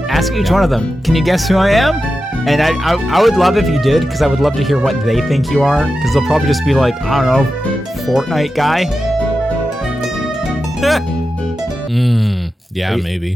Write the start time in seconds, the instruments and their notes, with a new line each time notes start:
0.02 accordion D5
0.13 upright bass A1, steel-string acoustic guitar E3 G3 C4 E4 A4, accordion C5
0.34 accordion B4
0.43 upright bass G1, steel-string acoustic guitar D3 F3 B3 D4 G4
0.75 upright bass C2, steel-string acoustic guitar D3 F3 B3 D4 G4
1.06 upright bass B1, steel-string acoustic guitar D3 F3 B3 D4 G4, accordion B5
1.26 accordion A5
1.38 upright bass A1, steel-string acoustic guitar C#3 E3 A3 C#4 G4, accordion G5
1.58 accordion B4
1.71 steel-string acoustic guitar C#3 E3 A3 C#4 G4, accordion E5
1.89 accordion G5
2.01 steel-string acoustic guitar C#3 E3 A3 C#4 G4, accordion A5
2.20 accordion G5
2.32 upright bass B1, steel-string acoustic guitar B2 F#3 A3 D#4 F#4, accordion F#5
2.51 accordion A5
2.62 steel-string acoustic guitar B2 F#3, accordion C#6
2.66 steel-string acoustic guitar A3 D#4 F#4
2.83 accordion B5
2.97 steel-string acoustic guitar B2 F#3 A3 D#4 F#4, accordion A5
3.15 accordion F#5
3.26 upright bass E2, steel-string acoustic guitar E3 B3 D4 G#4, accordion G#5
3.46 accordion F5
3.57 upright bass B1, steel-string acoustic guitar E3 B3 D4 G#4, accordion E5
3.75 accordion D#5
3.88 upright bass C2, steel-string acoustic guitar E3 B3 D4 G#4, accordion D5
4.08 accordion E5
4.20 upright bass D2, steel-string acoustic guitar D3 G3 C4 D4 G4, accordion F5
4.40 accordion E5
4.53 steel-string acoustic guitar D3 G3 C4 D4 G4, accordion D5
4.72 accordion C#5
4.84 steel-string acoustic guitar D3 G3 C4 D4 G4, accordion C5
5.02 accordion D5
5.14 upright bass D#2, steel-string acoustic guitar D#3 F#3 B3 D#4 A4, accordion D#5
5.45 upright bass C#2, steel-string acoustic guitar D#3 F#3 B3 D#4 A4, accordion B5
5.65 accordion G#5
5.76 upright bass D#2, steel-string acoustic guitar D#3 F#3 B3 D#4 A4, accordion A5
5.95 accordion A#5
6.07 upright bass E2, steel-string acoustic guitar E3 B3 D4 G#4, accordion B5
6.26 accordion A5
6.38 steel-string acoustic guitar E3 B3 D4 G#4, accordion G5
6.58 accordion A5
6.71 steel-string acoustic guitar E3 B3 D4 G#4, accordion G#5
6.90 accordion F5
7.01 upright bass A1, steel-string acoustic guitar E3 G3 C4 E4 A4, accordion E5
7.22 accordion F5
7.34 steel-string acoustic guitar E3 G3 C4 E4 A4, accordion D5
7.52 accordion B4
7.63 steel-string acoustic guitar E3 G3 C4 E4 A4, accordion C5
7.85 steel-string acoustic guitar E5
7.94 upright bass G1, steel-string acoustic guitar D3 F3 B3 D4 G4 D5
8.16 steel-string acoustic guitar B4
8.26 steel-string acoustic guitar D3 F3 B3 D4 G4
8.48 steel-string acoustic guitar C5
8.58 steel-string acoustic guitar D3 F3 B3 D4 G4 D5
8.78 steel-string acoustic guitar F5
8.88 upright bass A1, steel-string acoustic guitar C#3 E3 A3 C#4 G4 E5
9.19 steel-string acoustic guitar C#3 E3 A3 C#4 G4, accordion B4
9.38 accordion A4
9.50 steel-string acoustic guitar C#3 E3 A3 C#4 G4, accordion B4
9.68 accordion C#5, steel-string acoustic guitar G5
9.81 upright bass B1, steel-string acoustic guitar B2 F#3 A3 D#4 F#4 F#5, accordion D#5
10.00 accordion D#5, steel-string acoustic guitar D#5
10.12 upright bass C#2, steel-string acoustic guitar B2 F#3 A3 D#4 F#4
10.34 steel-string acoustic guitar E5
10.43 upright bass D#2, steel-string acoustic guitar B2 F#3 A3 D#4 F#4 F#5
10.64 steel-string acoustic guitar A5
10.74 upright bass E2, steel-string acoustic guitar E3 B3 D4 G#4 G#5
11.06 steel-string acoustic guitar E3 B3 D4 G#4
11.37 steel-string acoustic guitar E3 B3 D4 G#4
11.58 steel-string acoustic guitar E5
11.67 upright bass D2, steel-string acoustic guitar D3 G3 C4 D4 G4 D5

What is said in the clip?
Ask each Yeah. one of them. Can you guess who I am? And I I, I would love if you did because I would love to hear what they think you are because they'll probably just be like I don't know Fortnite guy, Mm, yeah, maybe.